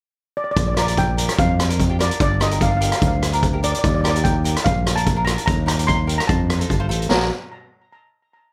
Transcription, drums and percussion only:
0.57 kick, closed hi-hat
0.77 cross-stick, closed hi-hat
0.88 closed hi-hat
0.97 kick, closed hi-hat
1.18 closed hi-hat
1.29 cross-stick, closed hi-hat
1.39 kick, closed hi-hat
1.60 cross-stick, closed hi-hat
1.70 closed hi-hat
1.80 kick, closed hi-hat
2.00 cross-stick, closed hi-hat
2.11 closed hi-hat
2.20 kick, closed hi-hat
2.41 cross-stick, closed hi-hat
2.51 closed hi-hat
2.61 kick, closed hi-hat
2.81 closed hi-hat
2.92 cross-stick, closed hi-hat
3.02 kick, closed hi-hat
3.23 cross-stick, closed hi-hat
3.33 closed hi-hat
3.43 kick, closed hi-hat
3.63 closed hi-hat
3.75 closed hi-hat
3.84 kick, closed hi-hat
4.05 cross-stick, closed hi-hat
4.16 closed hi-hat
4.25 kick, closed hi-hat
4.45 closed hi-hat
4.56 cross-stick, closed hi-hat
4.66 kick, closed hi-hat
4.87 cross-stick, closed hi-hat
4.97 closed hi-hat
5.06 kick, closed hi-hat
5.27 cross-stick, closed hi-hat
5.38 closed hi-hat
5.48 kick, closed hi-hat
5.68 cross-stick, closed hi-hat
5.79 closed hi-hat
5.88 kick, closed hi-hat
6.09 closed hi-hat
6.20 cross-stick, closed hi-hat
6.29 kick, closed hi-hat
6.50 cross-stick, closed hi-hat
6.61 closed hi-hat
6.70 kick, closed hi-hat
6.91 closed hi-hat
7.02 closed hi-hat
7.11 snare, china

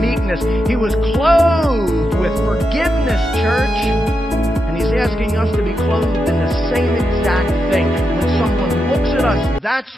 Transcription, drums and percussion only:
0.17 kick, shaker
0.41 shaker
0.66 kick, shaker
0.90 shaker
1.14 kick, shaker
1.39 shaker
1.63 kick, shaker
1.87 shaker
2.12 kick, shaker
2.36 shaker
2.61 kick, shaker
2.85 shaker
3.09 kick, shaker
3.34 shaker
3.58 kick, shaker
3.82 shaker
4.07 kick, shaker
4.31 shaker
4.44 shaker
4.56 kick, shaker
4.80 shaker
5.05 kick, shaker
5.29 shaker
5.53 kick, shaker
5.78 shaker
6.02 kick, shaker
6.27 shaker
6.51 kick, shaker
6.75 shaker
7.00 kick, shaker
7.24 shaker
7.48 kick, shaker
7.73 shaker
7.97 kick, shaker
8.22 shaker
8.46 kick, shaker
8.70 shaker
8.95 kick, shaker
9.19 shaker
9.44 kick, shaker

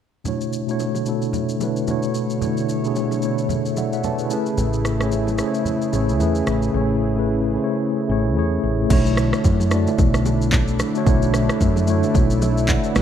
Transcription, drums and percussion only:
0.25 low conga, shaker
0.41 shaker
0.53 shaker
0.68 shaker
0.79 high bongo, shaker
0.95 low bongo, shaker
1.06 shaker
1.22 shaker
1.33 low conga, shaker
1.49 shaker
1.60 low bongo, shaker
1.76 shaker
1.87 high bongo, low conga, shaker
2.03 shaker
2.14 shaker
2.30 shaker
2.41 low conga, shaker
2.57 shaker
2.69 shaker
2.84 shaker
2.96 high bongo, shaker
3.11 low bongo, shaker
3.22 shaker
3.38 shaker
3.49 low conga, shaker
3.65 shaker
3.77 low bongo, shaker
3.93 shaker
4.03 high bongo, low conga, shaker
4.19 shaker
4.30 shaker
4.46 shaker
4.58 low conga, shaker
4.73 shaker
4.85 cross-stick, shaker
5.01 cross-stick, shaker
5.12 high bongo, shaker
5.27 low bongo, shaker
5.38 cross-stick, shaker
5.54 shaker
5.65 low conga, shaker
5.82 shaker
5.93 low bongo, shaker
6.09 shaker
6.20 high bongo, low conga, shaker
6.35 shaker
6.47 cross-stick, shaker
6.62 shaker
8.90 kick, crash, low conga, shaker
9.06 shaker
9.17 cross-stick, shaker
9.33 cross-stick, shaker
9.44 kick, high bongo, shaker
9.60 low bongo, shaker
9.71 cross-stick, high bongo, shaker
9.87 high bongo, shaker
9.98 kick, low conga, shaker
10.14 cross-stick, shaker
10.26 low bongo, shaker
10.42 shaker
10.52 kick, clap, high bongo, low conga, shaker
10.68 shaker
10.79 cross-stick, low bongo, shaker
10.95 shaker
11.06 kick, low conga, shaker
11.22 shaker
11.34 cross-stick, shaker
11.49 cross-stick, shaker
11.61 kick, high bongo, shaker
11.76 low bongo, shaker
11.87 high bongo, shaker
12.03 high bongo, shaker
12.14 kick, low conga, shaker
12.30 shaker
12.42 low bongo, shaker
12.58 shaker
12.68 kick, clap, high bongo, low conga, shaker
12.84 shaker
12.95 cross-stick, snare, low bongo, shaker

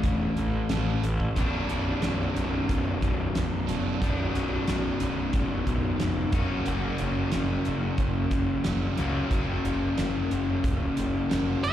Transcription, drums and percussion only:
0.03 kick, closed hi-hat
0.37 closed hi-hat
0.69 snare, closed hi-hat
1.03 closed hi-hat
1.20 kick
1.36 kick, closed hi-hat
1.69 closed hi-hat
2.02 snare, closed hi-hat
2.36 closed hi-hat
2.69 kick, closed hi-hat
3.02 kick, closed hi-hat
3.35 snare, closed hi-hat
3.69 closed hi-hat
4.02 kick, closed hi-hat
4.35 closed hi-hat
4.67 snare, closed hi-hat
5.00 closed hi-hat
5.33 kick, closed hi-hat
5.67 kick, closed hi-hat
6.00 snare, closed hi-hat
6.32 kick, closed hi-hat
6.66 closed hi-hat
6.98 closed hi-hat
7.32 snare, closed hi-hat
7.65 closed hi-hat
7.98 kick, closed hi-hat
8.31 kick, snare, closed hi-hat
8.64 snare, closed hi-hat
8.97 closed hi-hat
9.31 kick, closed hi-hat
9.65 closed hi-hat
9.98 snare, closed hi-hat
10.31 closed hi-hat
10.64 kick, closed hi-hat
10.97 snare, closed hi-hat
11.31 snare, closed hi-hat
11.64 closed hi-hat

